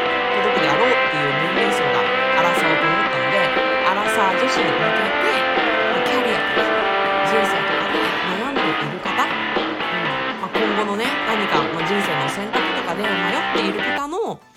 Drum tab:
CC |----------------|----------------|----------------|----------------|
HH |o-o-o-o-o-o-o-o-|o-o-o-o-o-o-o-o-|o-o-o-o-o-o-o-o-|o-o-o-o---------|
SD |----o-------o---|-o--o-------o---|-o--o-------o---|----o--------o-o|
BD |o-------o-------|o-------o-------|o-------o-------|o-------o-o-o-o-|

CC |x---------------|----------------|----------------|
HH |--o-o-o-o-o-o-o-|o-o-o-o-o-o-o-o-|o-o-o-o-o-o-o-o-|
SD |----o-------o---|----o-------o---|----o-------o---|
BD |o-------o-o---o-|o-------o-o---o-|o-------o-o---o-|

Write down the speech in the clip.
届くであろうっていう年齢層がアラサーと思ったのでアラサー女子に向けて、まあ、キャリアとか人生とかで悩んでいる方、うんまあ、今後のね何か、まあ、人生の選択とかで迷っている方の